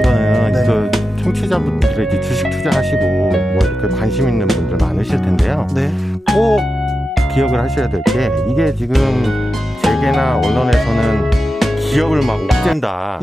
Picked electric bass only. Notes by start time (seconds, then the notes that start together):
0.04 G#1
0.93 G#1
1.54 D#2
1.82 F#1
2.73 F#1
3.31 F#2
3.61 B1
4.51 B1
5.09 F#2
5.39 F#2
6.28 C#2
7.18 C#2
8.07 G#1
8.96 G#1
9.84 D#2
10.73 C#2
11.63 G#1
12.51 B1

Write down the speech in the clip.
거는 네. 이거 청취자분들의 이제 주식 투자하시고 뭐 이렇게 관심 있는 분들 많으실 텐데요. 네. 꼭 기억을 하셔야 될게 이게 지금 재계나 언론에서는 기업을 막 옥죄다